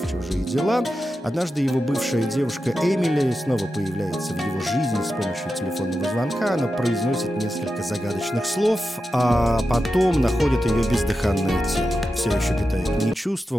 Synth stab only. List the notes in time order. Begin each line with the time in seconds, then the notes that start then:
Already playing: F3 A#3 D#4 G#4 C5
0.56 F3 A#3 D#4 G#4
0.60 C#5
1.92 F3 A#3 D#4 G#4 C#5
2.74 F3 A#3 D#4 G#4 C#5
4.10 F3 A#3 D#4 G#4
4.14 C#5
4.91 F3 A#3 D#4 G#4 C5
6.28 F3 A#3 D#4 G#4
6.32 C5
7.12 F3 A#3 D#4 G#4 C5
9.30 A#3 D#4 G#4 C#5
10.66 A#3 D#4 G#4 C#5
11.48 F3 A#3 D#4 G#4 C#5
12.83 F3 A#3 D#4 G#4 C#5